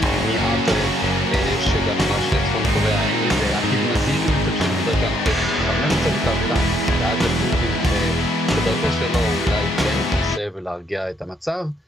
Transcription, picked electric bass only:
X:1
M:4/4
L:1/8
Q:1/4=92
K:Elyd
V:1 name="Picked electric bass" clef=bass
F,,, F,,, F,,, F,,, F,,, F,,, F,,, F,,, | G,,,2 ^B,,, G,, G,, G,,, F,, G,,, | E,,, E,,, E,,, E,,, E,,, E,,, E,,, E,,, | E,,,2 G,,, E,, E,, E,,, C,, =F,,, |]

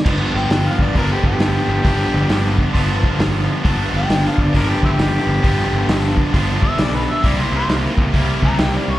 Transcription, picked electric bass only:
X:1
M:4/4
L:1/8
Q:"Swing" 1/4=134
K:Gmix
V:1 name="Picked electric bass" clef=bass
G,,, G,,, G,,, G,,, G,,, G,,, G,,, G,,, | G,,, G,,, G,,,2 G,,,2 G,,,2 | G,,, G,,, G,,, G,,, G,,, G,,, G,,, G,,, | G,,, G,,, G,,,2 G,,,2 B,,,2 |
C,, C,, C,, C,, C,, C,, C,, C,, |]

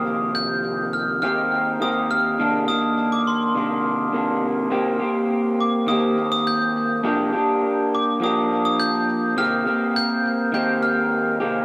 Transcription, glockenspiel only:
X:1
M:4/4
L:1/16
Q:1/4=103
K:Cm
V:1 name="Glockenspiel"
e'2 g'4 f'2 f'4 e'2 f'2- | f'2 e'3 d' c'8 z2 | z6 d'2 e'3 e' g'3 z | z6 d'2 e'3 e' g'3 z |
f'4 g'4 g'2 f'4 z2 |]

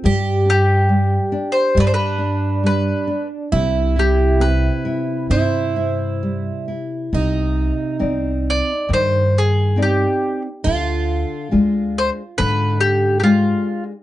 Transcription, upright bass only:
X:1
M:4/4
L:1/8
Q:1/4=69
K:C
V:1 name="Upright bass" clef=bass
G,,4 G,,4 | C,,4 G,,4 | [K:Cm] C,,2 C,,2 G,,4 | D,,2 D,,2 A,,4 |]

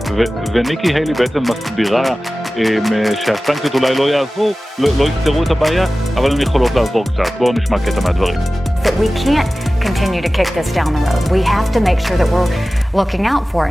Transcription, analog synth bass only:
X:1
M:4/4
L:1/16
Q:1/4=150
K:Am
V:1 name="Analog synth bass" clef=bass
A,,,3 A,,, z6 A,,,3 A,,, A,,,2 | F,,,3 F,,,4- F,,, F,,,3 F,,,4- F,,, | _B,,,3 B,,, B,,,3 B,,, z8 | A,,,3 A,,,6 A,,,4 A,,, A,,,2- |
A,,,3 A,,, z8 z A,,,3 | F,,,3 F,,,6 F,,,4 F,,, _B,,,2- | _B,,,3 B,,, z6 B,,,3 B,,, B,,,2 | A,,,3 A,,,6 A,,,4 A,,, A,,,2 |]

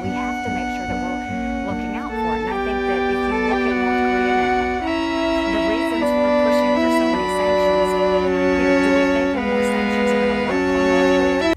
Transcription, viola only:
X:1
M:6/8
L:1/8
Q:3/8=53
K:Bm
V:1 name="Viola"
B, B, B, ^A, A, A, | B,6 | C3 B,3 | F,6 |
_A,3 F,3 |]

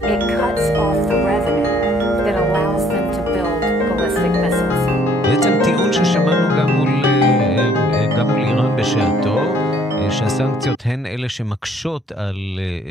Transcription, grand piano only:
X:1
M:5/4
L:1/8
Q:1/4=167
K:Bbmix
V:1 name="Grand piano"
f d c B e d B A B A | f d c B e d B A B A | f c B A d c A G A G | f c B A d c A G A G |
g d c A e d A G A G | g d c A e d A G A G |]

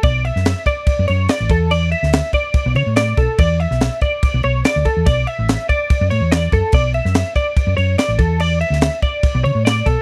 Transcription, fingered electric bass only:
X:1
M:4/4
L:1/16
Q:1/4=144
K:Edor
V:1 name="Fingered electric bass" clef=bass
B,,,3 F,,2 z4 F,, F,,2 z A,,, E,,2- | E,,3 D,,2 z4 B,,, C, A,,3 B,,, z | E,,3 B,,,2 z4 B,,, B,,,2 z D,, z E,, | B,,,2 z A,,,2 z4 F,, A,, E,,3 F,, z |
B,,,3 F,,2 z4 F,, F,,2 z A,,, E,,2- | E,,3 D,,2 z4 B,,, C, A,,3 B,,, z |]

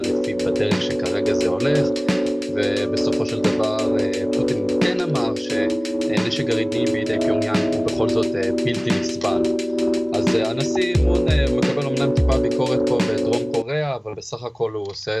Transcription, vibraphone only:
X:1
M:4/4
L:1/16
Q:"Swing 16ths" 1/4=88
K:Bm
V:1 name="Vibraphone"
[B,DFABc]4- [B,DFABc] z [B,DFAc]3 [B,DFA=c^c]6 z | [B,DFAd]4- [B,DFAd] z [B,DFAc]3 [B,DFAB]6 z | [B,^DE^Gc]4- [B,DEGc] z [B,DEGc]3 [B,EG^de]4- [B,EGde] [B,EF=G=d]2- | [B,EFGd]4- [B,EFGd] z [B,EFGd]3 [B,EFGd]6 z |
[B,DFABc]4- [B,DFABc] z [B,DFAc]3 [B,DFA=c^c]6 z |]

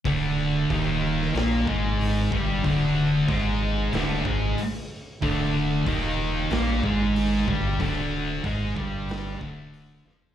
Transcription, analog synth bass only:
X:1
M:4/4
L:1/8
Q:1/4=93
K:Cmix
V:1 name="Analog synth bass" clef=bass
D,,,2 _E,,,2 B,,, ^G,,,2 =G,,, | D,,,2 ^G,,,2 D,,, G,,, z2 | D,,,2 _E,,,2 B,,, ^G,,,2 =G,,, | D,,,2 ^G,,, =G,,,2 D,,,2 F,,, |]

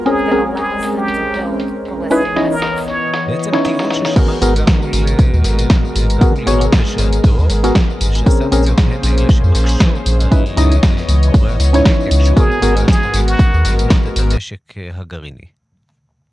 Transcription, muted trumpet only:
X:1
M:4/4
L:1/16
Q:"Swing 16ths" 1/4=117
K:G#m
V:1 name="Muted trumpet"
G4 G3 =G4 z4 z | G3 A3 c3 z6 z | z16 | z16 |
z16 | z16 | G4 G3 F4 z4 z |]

